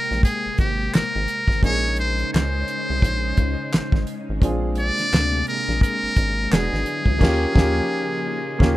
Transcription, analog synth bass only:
0.11 0.23 A#1 medium
0.46 0.51 G#1 soft
0.59 0.89 G#1 medium
0.95 1.03 G#1 soft
1.15 1.27 G#1 medium
1.48 1.61 G#1 medium
1.63 2.24 A#1 loud
2.34 2.64 C#2 loud
2.90 3.01 C2 medium
3.03 3.33 A#1 medium
3.39 3.56 C#2 medium
3.74 3.82 G#1 soft
3.93 4.05 G#1 medium
4.29 4.41 G#1 medium
4.42 4.91 A#1 loud
5.13 5.43 D2 loud
5.68 5.80 A#1 loud
6.03 6.08 G#1 medium
6.17 6.47 G#1 medium
6.52 6.70 E1 loud
6.73 6.85 G#1 medium
7.06 7.19 C#2 loud
7.22 7.46 D#2 loud
7.57 7.81 D#2 loud
8.61 8.76 D#2 loud

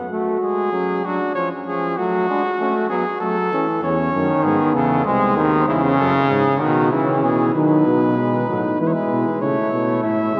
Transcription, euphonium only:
3.82 4.11 E2 medium
4.13 4.27 F#2 medium
4.44 4.58 G#2 medium
4.74 5.05 E2 medium
5.05 5.37 C2 medium
5.36 5.66 D#2 medium
5.67 5.98 E2 medium
5.98 6.12 F#2 medium
6.30 6.44 G#2 medium
6.61 6.94 B2 medium
6.92 7.25 C#3 medium
7.23 7.54 B2 medium
7.55 7.84 D#3 medium
7.86 8.48 B2 medium
8.49 8.79 A2 medium
8.80 8.94 E3 medium
9.11 9.25 B2 medium
9.41 9.55 C#3 medium
9.72 10.03 B2 medium
10.04 10.34 A2 medium
10.35 10.40 C#3 medium

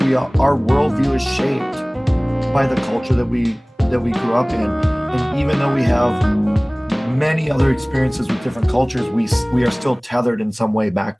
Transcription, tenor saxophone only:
0.00 0.32 D#4 medium
0.70 0.92 F#4 loud
0.90 1.06 D#4 loud
1.05 1.25 F4 loud
1.26 1.40 F#4 medium
1.39 1.59 G#4 loud
1.60 1.75 F#4 loud
1.74 1.94 D#4 loud
1.95 3.63 C4 loud
4.11 4.18 F#4 medium
4.16 4.41 G4 loud
4.39 4.64 F4 loud
4.62 5.10 D#4 medium
5.09 5.34 F#4 loud
5.33 5.57 C#4 medium
5.56 5.78 D#4 loud
5.76 6.01 E4 medium
6.00 6.22 F#4 medium
6.23 6.33 D#4 loud
6.46 6.70 C#4 medium
6.69 6.91 D#4 loud
6.91 7.16 C4 medium
7.15 7.60 A3 medium

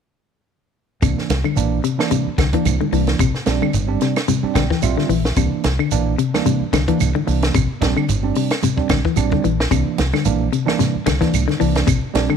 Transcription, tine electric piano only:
1.02 1.32 E3 medium
1.02 1.32 A#3 medium
1.02 1.32 D4 medium
1.56 1.79 E3 medium
1.56 1.79 A#3 medium
1.56 1.80 D4 medium
1.98 2.28 E3 medium
1.98 2.28 A#3 medium
1.98 2.28 D4 medium
2.52 2.74 E3 medium
2.52 2.75 A#3 medium
2.52 2.75 D4 medium
2.92 3.20 E3 medium
2.92 3.20 A#3 medium
2.92 3.20 D4 medium
3.46 3.69 G3 medium
3.46 3.69 C4 medium
3.46 3.70 D4 medium
3.87 4.17 G3 medium
3.87 4.18 C4 medium
3.87 4.18 D4 medium
4.43 4.65 G3 medium
4.43 4.65 C4 medium
4.43 4.65 D4 medium
4.54 4.80 G5 medium
4.82 5.12 G3 medium
4.82 5.12 C4 medium
4.82 5.13 F4 medium
4.82 5.34 E5 medium
5.36 5.66 E3 medium
5.36 5.67 A#3 medium
5.36 5.67 D4 medium
5.92 6.14 E3 medium
5.92 6.14 A#3 medium
5.92 6.14 D4 medium
6.34 6.63 E3 medium
6.34 6.63 A#3 medium
6.34 6.63 D4 medium
6.88 7.09 E3 medium
6.88 7.09 A#3 medium
6.88 7.09 D4 medium
7.26 7.54 E3 medium
7.26 7.54 A#3 medium
7.26 7.54 D4 medium
7.81 8.04 G3 medium
7.81 8.04 C4 medium
7.81 8.04 D4 medium
8.23 8.52 G3 medium
8.23 8.52 C4 medium
8.23 8.53 D4 medium
8.76 8.98 G3 medium
8.76 8.99 C4 medium
8.76 8.99 D4 medium
9.16 9.46 G3 medium
9.16 9.46 C4 medium
9.16 9.46 D4 medium
9.70 10.00 E3 medium
9.70 10.00 A#3 medium
9.70 10.01 D4 medium
10.25 10.48 E3 medium
10.25 10.48 A#3 medium
10.25 10.48 D4 medium
10.66 10.95 E3 medium
10.66 10.96 A#3 medium
10.66 10.96 D4 medium
11.20 11.42 E3 medium
11.20 11.42 A#3 medium
11.20 11.42 D4 medium
11.59 11.87 E3 medium
11.59 11.87 A#3 medium
11.59 11.87 D4 medium
12.14 12.36 G3 medium
12.14 12.36 C4 medium
12.14 12.36 D4 medium

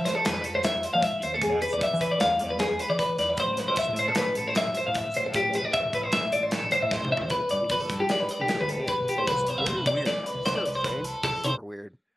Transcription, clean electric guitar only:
0.05 0.15 C5 medium
0.15 0.25 A4 medium
0.25 0.45 B4 medium
0.45 0.54 A4 medium
0.55 0.64 C5 medium
0.65 0.85 E5 medium
0.85 0.93 C5 medium
0.93 1.03 F5 medium
1.03 1.23 E5 medium
1.23 1.33 C5 medium
1.34 1.43 A4 medium
1.43 1.62 G#4 medium
1.62 1.72 B4 medium
1.73 1.82 D5 medium
1.83 2.02 E5 medium
2.01 2.11 B4 medium
2.11 2.20 D5 medium
2.21 2.41 F5 medium
2.41 2.51 D5 medium
2.50 2.59 B4 medium
2.60 2.80 G#4 medium
2.80 2.90 B4 medium
2.90 2.99 D5 medium
2.99 3.19 B4 medium
3.19 3.30 D5 medium
3.30 3.39 B4 medium
3.40 3.58 C5 medium
3.58 3.68 B4 medium
3.68 3.78 C5 medium
3.79 3.98 E5 medium
3.99 4.08 C5 medium
4.08 4.17 A4 medium
4.17 4.37 B4 medium
4.37 4.48 A4 medium
4.48 4.57 C5 medium
4.57 4.77 E5 medium
4.77 4.86 C5 medium
4.87 4.96 F5 medium
4.96 5.16 E5 medium
5.17 5.26 C5 medium
5.26 5.35 A4 medium
5.36 5.55 G4 medium
5.55 5.65 B4 medium
5.65 5.74 D5 medium
5.73 5.93 E5 medium
5.95 6.04 B4 medium
6.04 6.13 C5 medium
6.13 6.33 E5 medium
6.33 6.43 D5 medium
6.43 6.52 C5 medium
6.52 6.72 A4 medium
6.72 6.82 C5 medium
6.82 6.92 E5 medium
6.92 7.12 C5 medium
7.12 7.21 E5 medium
7.21 7.31 C5 medium
7.31 7.50 B4 medium
7.51 7.71 D5 medium
7.71 7.81 B4 medium
7.81 8.00 A4 medium
8.00 8.10 G4 medium
8.11 8.20 D5 medium
8.20 8.31 B4 medium
8.31 8.40 D5 medium
8.41 8.60 G4 medium
8.61 8.70 B4 medium
8.70 8.80 A4 medium
8.80 8.89 G4 medium
8.89 9.08 B4 medium
9.09 9.18 G4 medium
9.18 9.27 C5 medium
9.28 9.48 B4 medium
9.48 9.58 C5 medium
9.58 9.67 E5 medium
9.67 9.77 C5 medium
9.77 9.87 B4 medium
9.87 9.97 D5 medium
9.97 10.06 C5 medium
10.07 10.26 D5 medium
10.26 10.45 B4 medium
10.46 10.55 C5 medium
10.56 10.66 D5 medium
10.66 10.75 B4 medium
10.75 10.85 C5 medium
10.85 11.05 B4 medium
11.05 11.23 A4 medium
11.24 11.44 A4 medium
11.44 11.58 C5 medium

